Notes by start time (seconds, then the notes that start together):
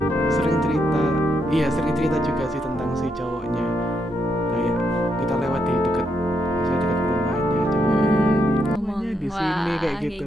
Already playing: G2 A#3
0.10 F2 D3 A3 A#3 C5
0.43 A#4
0.75 D#2 D#3 G3 C4 G4
1.08 D#3
1.41 F2 D3 A#3 D4 F4
2.09 D#4
2.41 D4
2.74 F2 C3 A3 C4
3.09 F4
3.41 A#1 F3 A#3 D4 F4
4.11 F3 A#3 D4 A#4
4.77 C5
5.10 A#4
5.42 F2 F3 A3 D#4 A4
6.06 F3 A3 D#4 F4
7.33 D2 F3 A3 D4 A4
7.66 G4
8.63 F3 A3 D4 F4